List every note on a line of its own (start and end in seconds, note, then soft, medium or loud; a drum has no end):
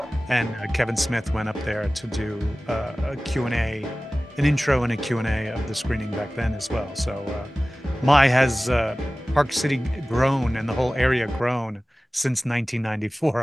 0.00 0.12 A3 soft
0.00 0.12 E4 medium
0.00 0.12 G4 medium
0.00 0.56 A5 loud
0.00 muted upright bass stroke medium
0.00 ride medium
0.12 0.23 C#2 medium
0.12 0.30 C#3 medium
0.12 0.30 E3 medium
0.12 0.30 A#3 medium
0.12 0.31 C#4 medium
0.12 0.28 G4 loud
0.12 kick loud
0.12 ride medium
0.29 0.40 A#3 soft
0.29 0.41 C#4 medium
0.29 0.40 G4 medium
0.29 muted upright bass stroke medium
0.29 ride medium
0.40 0.51 G2 loud
0.40 0.58 C#3 medium
0.40 0.58 E3 medium
0.40 0.59 A#3 loud
0.40 0.58 C#4 loud
0.40 0.57 G4 loud
0.40 snare loud
0.40 ride medium
0.58 0.69 A#3 soft
0.58 0.70 C#4 medium
0.58 0.69 G4 medium
0.58 0.69 G5 medium
0.58 muted upright bass stroke medium
0.58 ride medium
0.69 0.80 A#2 loud
0.69 0.87 E3 medium
0.69 0.88 A#3 medium
0.69 0.87 C#4 medium
0.69 0.86 G4 medium
0.69 0.96 G5 loud
0.69 kick loud
0.69 ride medium
0.87 0.97 A#3 soft
0.87 0.98 C#4 medium
0.87 0.97 G4 medium
0.87 muted upright bass stroke medium
0.87 ride medium
0.98 1.08 A#2 loud
0.98 1.15 C#3 medium
0.98 1.16 E3 medium
0.98 1.16 A#3 medium
0.98 1.16 C#4 medium
0.98 1.14 G4 medium
0.98 1.25 C#5 medium
0.98 kick medium
0.98 snare loud
0.98 ride medium
1.15 1.27 A#3 soft
1.15 1.27 C#4 medium
1.15 1.26 G4 medium
1.15 muted upright bass stroke medium
1.15 snare soft
1.15 ride medium
1.26 1.37 G1 medium
1.26 1.44 G2 medium
1.26 1.44 D3 medium
1.26 1.45 E3 medium
1.26 1.45 G3 medium
1.26 1.44 B3 medium
1.26 1.43 G4 medium
1.26 2.09 E5 medium
1.26 kick loud
1.26 ride medium
1.44 1.55 E3 soft
1.44 1.55 G3 soft
1.44 1.55 B3 medium
1.44 1.55 G4 medium
1.44 muted upright bass stroke medium
1.44 ride medium
1.55 1.66 D2 medium
1.55 1.73 G2 medium
1.55 1.73 D3 medium
1.55 1.73 E3 medium
1.55 1.74 G3 loud
1.55 1.73 B3 medium
1.55 1.72 G4 medium
1.55 snare loud
1.55 ride medium
1.73 1.82 E3 medium
1.73 1.83 G3 medium
1.73 1.84 B3 medium
1.73 1.84 G4 medium
1.73 ride medium
1.83 1.94 F2 loud
1.83 2.01 E3 medium
1.83 2.02 G3 medium
1.83 2.01 B3 medium
1.83 1.99 G4 medium
1.83 kick loud
1.83 ride medium
2.00 2.12 E3 medium
2.00 2.13 G3 medium
2.00 2.12 B3 medium
2.00 2.11 G4 medium
2.00 muted upright bass stroke medium
2.00 ride medium
2.12 2.23 E2 loud
2.12 2.30 G2 medium
2.12 2.30 D3 medium
2.12 2.30 E3 medium
2.12 2.31 G3 loud
2.12 2.30 B3 medium
2.12 2.28 G4 loud
2.12 kick medium
2.12 snare loud
2.12 ride medium
2.30 2.40 E3 medium
2.30 2.40 G3 medium
2.30 2.41 B3 medium
2.30 2.40 G4 medium
2.30 snare soft
2.30 ride medium
2.40 2.52 G1 medium
2.40 2.58 G2 loud
2.40 2.58 D3 medium
2.40 2.59 E3 loud
2.40 2.58 G3 loud
2.40 2.57 B3 loud
2.40 2.56 G4 loud
2.40 kick loud
2.40 ride medium
2.57 2.68 E3 medium
2.57 2.69 G3 medium
2.57 2.69 B3 medium
2.57 2.68 G4 medium
2.57 ride medium
2.69 2.80 D2 medium
2.69 2.87 G2 medium
2.69 2.87 D3 medium
2.69 2.87 E3 medium
2.69 2.87 G3 loud
2.69 2.87 B3 loud
2.69 2.85 G4 medium
2.69 snare loud
2.69 ride medium
2.86 2.95 E3 medium
2.86 2.96 G3 medium
2.86 2.97 B3 medium
2.86 2.97 G4 medium
2.86 muted upright bass stroke medium
2.86 ride medium
2.96 3.09 F2 loud
2.96 3.15 E3 medium
2.96 3.16 G3 medium
2.96 3.15 B3 medium
2.96 3.14 G4 medium
2.96 kick loud
2.96 snare medium
3.15 3.25 E3 medium
3.15 3.25 G3 medium
3.15 3.26 B3 medium
3.15 3.26 G4 medium
3.15 muted upright bass stroke medium
3.15 snare medium
3.25 3.37 E2 medium
3.25 3.43 G2 medium
3.25 3.44 D3 medium
3.25 3.44 E3 medium
3.25 3.44 G3 loud
3.25 3.43 B3 loud
3.25 3.42 G4 medium
3.25 kick medium
3.25 snare medium
3.36 snare medium
3.43 3.53 E3 medium
3.43 3.54 G3 medium
3.43 3.54 B3 medium
3.43 3.54 G4 medium
3.43 muted upright bass stroke medium
3.43 snare medium
3.53 3.66 D2 medium
3.53 3.72 D3 medium
3.53 3.72 F#3 medium
3.53 3.73 A3 loud
3.53 3.72 B3 medium
3.53 3.70 F#4 loud
3.53 kick loud
3.53 ride medium
3.71 3.82 A3 medium
3.71 3.83 B3 medium
3.71 3.83 F#4 medium
3.71 ride medium
3.82 3.94 A2 medium
3.82 4.01 D3 medium
3.82 4.01 F#3 medium
3.82 4.01 A3 medium
3.82 4.01 B3 medium
3.82 3.99 F#4 medium
3.82 4.01 E5 loud
3.82 snare loud
3.82 ride medium
4.00 4.11 A3 soft
4.00 4.12 B3 medium
4.00 4.11 F#4 medium
4.00 4.12 E5 medium
4.00 muted upright bass stroke medium
4.00 ride medium
4.12 4.23 C3 medium
4.12 4.30 F#3 medium
4.12 4.30 A3 medium
4.12 4.30 B3 medium
4.12 4.27 F#4 medium
4.12 4.29 D5 medium
4.12 kick loud
4.12 ride medium
4.29 4.40 A3 soft
4.29 4.40 B3 soft
4.29 4.40 F#4 medium
4.29 4.36 D5 loud
4.29 muted upright bass stroke medium
4.29 ride medium
4.40 4.52 B2 medium
4.40 4.58 D3 medium
4.40 4.59 F#3 medium
4.40 4.59 A3 medium
4.40 4.58 B3 medium
4.40 4.56 F#4 medium
4.40 4.59 E5 medium
4.40 kick medium
4.40 snare loud
4.40 ride medium
4.57 4.68 A3 soft
4.57 4.69 B3 soft
4.57 4.69 F#4 medium
4.57 4.69 D5 loud
4.57 muted upright bass stroke medium
4.57 ride medium
4.69 4.81 D2 medium
4.69 4.87 D3 medium
4.69 4.87 F#3 medium
4.69 4.87 A3 medium
4.69 4.87 B3 medium
4.69 4.86 F#4 loud
4.69 4.87 F#5 loud
4.69 kick loud
4.69 ride medium
4.87 4.98 A3 soft
4.87 4.98 B3 soft
4.87 4.98 F#4 medium
4.87 4.99 D5 medium
4.87 muted upright bass stroke medium
4.87 ride medium
4.97 5.09 A2 medium
4.97 5.16 D3 medium
4.97 5.16 F#3 medium
4.97 5.16 A3 medium
4.97 5.16 B3 medium
4.97 5.14 F#4 medium
4.97 5.15 B4 medium
4.97 snare loud
4.97 ride medium
5.15 5.27 A3 soft
5.15 5.27 B3 medium
5.15 5.26 F#4 medium
5.15 5.21 B4 medium
5.15 muted upright bass stroke medium
5.15 ride medium
5.27 5.38 C3 loud
5.27 5.45 F#3 medium
5.27 5.45 A3 medium
5.27 5.44 B3 medium
5.27 5.43 F#4 medium
5.27 5.45 D5 loud
5.27 kick loud
5.27 ride medium
5.44 5.55 A3 soft
5.44 5.55 B3 soft
5.44 5.55 F#4 medium
5.44 5.55 E5 loud
5.44 muted upright bass stroke medium
5.44 ride medium
5.55 5.66 B2 loud
5.55 5.73 D3 medium
5.55 5.73 F#3 medium
5.55 5.74 A3 medium
5.55 5.73 B3 medium
5.55 5.71 F#4 medium
5.55 5.72 F#5 medium
5.55 kick medium
5.55 snare loud
5.55 ride medium
5.72 5.83 A3 soft
5.72 5.84 B3 medium
5.72 5.84 F#4 medium
5.72 5.84 D5 medium
5.72 muted upright bass stroke medium
5.72 snare soft
5.72 ride medium
5.84 5.95 C2 medium
5.84 6.02 C3 medium
5.84 6.02 E3 medium
5.84 6.02 A3 medium
5.84 6.02 E4 medium
5.84 6.01 G4 loud
5.84 6.12 E5 loud
5.84 kick loud
5.84 ride medium
6.01 6.12 E4 medium
6.01 6.13 G4 medium
6.01 muted upright bass stroke medium
6.01 ride medium
6.05 6.11 A3 soft
6.11 6.23 G2 medium
6.11 6.30 C3 medium
6.11 6.30 E3 medium
6.11 6.30 A3 medium
6.11 6.30 E4 medium
6.11 6.28 G4 medium
6.11 6.31 D5 medium
6.11 snare loud
6.11 ride medium
6.29 6.40 A3 medium
6.29 6.41 E4 medium
6.29 6.41 G4 medium
6.29 6.40 C5 medium
6.29 ride medium
6.40 6.52 A2 loud
6.40 6.58 E3 medium
6.40 6.59 A3 medium
6.40 6.58 E4 medium
6.40 6.56 G4 medium
6.40 6.59 E5 loud
6.40 kick loud
6.40 ride medium
6.58 6.69 A3 soft
6.58 6.70 E4 medium
6.58 6.69 G4 medium
6.58 6.70 D5 medium
6.58 muted upright bass stroke medium
6.58 ride medium
6.70 6.81 F#1 loud
6.70 6.88 C3 medium
6.70 6.88 E3 medium
6.70 6.88 A3 medium
6.70 6.87 E4 medium
6.70 6.85 G4 medium
6.70 6.87 C5 medium
6.70 kick medium
6.70 snare loud
6.70 ride medium
6.86 6.98 A3 medium
6.86 6.99 E4 soft
6.86 6.98 G4 medium
6.86 6.97 E5 medium
6.86 muted upright bass stroke medium
6.86 snare soft
6.86 ride medium
6.98 7.09 G1 loud
6.98 7.16 G2 medium
6.98 7.16 D3 medium
6.98 7.16 E3 medium
6.98 7.16 G3 medium
6.98 7.15 B3 loud
6.98 7.14 G4 medium
6.98 7.80 E5 medium
6.98 kick loud
6.98 ride medium
7.15 7.26 E3 soft
7.15 7.26 G3 soft
7.15 7.27 B3 medium
7.15 7.26 G4 medium
7.15 muted upright bass stroke medium
7.15 ride medium
7.26 7.37 D2 medium
7.26 7.44 G2 medium
7.26 7.45 D3 medium
7.26 7.45 E3 medium
7.26 7.45 G3 medium
7.26 7.44 B3 medium
7.26 7.43 G4 loud
7.26 snare loud
7.26 ride medium
7.44 7.54 E3 medium
7.44 7.55 G3 medium
7.44 7.56 B3 medium
7.44 7.55 G4 medium
7.44 ride medium
7.55 7.67 F2 loud
7.55 7.73 E3 medium
7.55 7.74 G3 medium
7.55 7.73 B3 medium
7.55 7.72 G4 medium
7.55 kick loud
7.55 ride medium
7.73 7.83 E3 soft
7.73 7.83 G3 medium
7.73 7.83 B3 medium
7.73 7.84 G4 medium
7.73 muted upright bass stroke medium
7.73 ride medium
7.83 7.95 E2 medium
7.83 8.02 G2 medium
7.83 8.02 D3 medium
7.83 8.02 E3 medium
7.83 8.02 G3 medium
7.83 8.02 B3 medium
7.83 8.00 G4 medium
7.83 kick medium
7.83 snare medium
7.94 snare medium
8.01 8.12 E3 medium
8.01 8.12 G3 medium
8.01 8.13 B3 medium
8.01 8.13 G4 medium
8.01 snare loud
8.12 8.24 G1 medium
8.12 8.30 G2 medium
8.12 8.31 D3 loud
8.12 8.31 E3 medium
8.12 8.31 G3 medium
8.12 8.30 B3 loud
8.12 8.29 G4 loud
8.12 kick loud
8.12 crash loud
8.30 8.41 E3 soft
8.30 8.41 G3 soft
8.30 8.42 B3 medium
8.30 8.41 G4 medium
8.30 8.58 G5 medium
8.30 muted upright bass stroke medium
8.30 ride medium
8.41 8.52 D2 medium
8.41 8.59 G2 medium
8.41 8.60 D3 medium
8.41 8.60 E3 medium
8.41 8.60 G3 medium
8.41 8.58 B3 medium
8.41 8.57 G4 medium
8.41 snare loud
8.41 ride medium
8.58 8.68 E3 soft
8.58 8.69 G3 medium
8.58 8.70 B3 medium
8.58 8.70 G4 medium
8.58 8.70 E5 medium
8.58 muted upright bass stroke medium
8.58 ride medium
8.69 8.81 F2 loud
8.69 8.88 E3 medium
8.69 8.88 G3 medium
8.69 8.87 B3 medium
8.69 8.86 G4 medium
8.69 8.88 D5 medium
8.69 kick loud
8.69 ride medium
8.87 8.97 E3 soft
8.87 8.98 G3 soft
8.87 8.98 B3 soft
8.87 8.98 G4 medium
8.87 8.98 E5 medium
8.87 muted upright bass stroke medium
8.87 ride medium
8.98 9.10 B1 loud
8.98 9.16 G2 medium
8.98 9.16 D3 medium
8.98 9.17 E3 medium
8.98 9.17 G3 medium
8.98 9.15 B3 medium
8.98 9.14 G4 medium
8.98 9.16 D5 medium
8.98 kick medium
8.98 snare loud
8.98 ride medium
9.16 9.26 E3 soft
9.16 9.28 G3 medium
9.16 9.27 B3 medium
9.16 9.27 G4 medium
9.16 9.28 B4 medium
9.16 muted upright bass stroke medium
9.16 snare soft
9.16 ride medium
9.27 9.38 C2 loud
9.27 9.45 C3 medium
9.27 9.45 E3 medium
9.27 9.46 A3 medium
9.27 9.46 E4 medium
9.27 9.44 G4 medium
9.27 9.45 A4 medium
9.27 kick loud
9.27 ride medium
9.45 9.56 A3 soft
9.45 9.56 E4 medium
9.45 9.56 G4 medium
9.45 9.55 B4 medium
9.45 ride medium
9.55 9.67 G2 medium
9.55 9.74 C3 medium
9.55 9.74 E3 medium
9.55 9.74 A3 medium
9.55 9.74 E4 medium
9.55 9.72 G4 medium
9.55 9.73 A4 medium
9.55 snare loud
9.55 ride medium
9.73 9.84 A3 soft
9.73 9.84 E4 medium
9.73 10.57 G4 loud
9.73 9.84 G4 medium
9.73 muted upright bass stroke medium
9.73 ride medium
9.83 9.96 A2 loud
9.83 10.02 E3 medium
9.83 10.03 A3 medium
9.83 10.03 E4 medium
9.83 10.01 G4 medium
9.83 kick loud
9.83 ride medium
10.02 10.14 A3 soft
10.02 10.14 E4 medium
10.02 10.13 G4 medium
10.02 muted upright bass stroke medium
10.02 ride medium
10.13 10.24 A1 loud
10.13 10.31 C3 medium
10.13 10.32 E3 medium
10.13 10.32 A3 loud
10.13 10.32 E4 medium
10.13 10.31 G4 loud
10.13 kick medium
10.13 snare loud
10.13 ride medium
10.31 10.44 A3 medium
10.31 10.43 E4 medium
10.31 10.42 G4 medium
10.31 muted upright bass stroke medium
10.31 snare soft
10.31 ride medium
10.42 10.53 G1 loud
10.42 10.61 G2 loud
10.42 10.61 D3 medium
10.42 10.61 E3 loud
10.42 10.61 G3 loud
10.42 10.61 B3 loud
10.42 10.60 G4 loud
10.42 kick loud
10.42 ride loud
10.60 10.71 E3 medium
10.60 10.71 G3 medium
10.60 10.72 B3 medium
10.60 10.71 G4 medium
10.60 muted upright bass stroke medium
10.60 ride medium
10.70 10.81 D2 loud
10.70 10.89 G2 medium
10.70 10.89 D3 medium
10.70 10.90 E3 medium
10.70 10.90 G3 medium
10.70 10.89 B3 loud
10.70 10.88 G4 medium
10.70 10.87 D5 loud
10.70 snare loud
10.70 ride medium
10.87 11.00 G3 medium
10.87 11.00 B3 medium
10.87 11.00 G4 medium
10.87 10.98 E5 loud
10.87 ride medium
10.92 10.99 E3 soft
10.98 11.11 F2 loud
10.98 11.18 E3 medium
10.98 11.19 G3 medium
10.98 11.26 G5 medium
10.98 kick loud
10.98 ride medium
11.03 11.18 B3 medium
11.03 11.17 G4 medium
11.17 11.28 E3 soft
11.17 11.29 G3 soft
11.17 11.29 B3 medium
11.17 11.29 G4 medium
11.17 muted upright bass stroke medium
11.17 ride medium
11.27 11.39 E2 loud
11.27 11.40 G2 medium
11.27 11.40 D3 medium
11.27 11.40 E3 medium
11.27 11.40 G3 medium
11.27 11.40 B3 medium
11.27 11.40 G4 medium
11.27 11.40 G5 medium
11.27 kick medium
11.27 snare loud
11.27 ride medium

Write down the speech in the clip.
and Kevin Smith went up there to do a Q and A, an intro and a Q and A of the screening back then as well. So my has Park City grown and the whole area grown since 1994.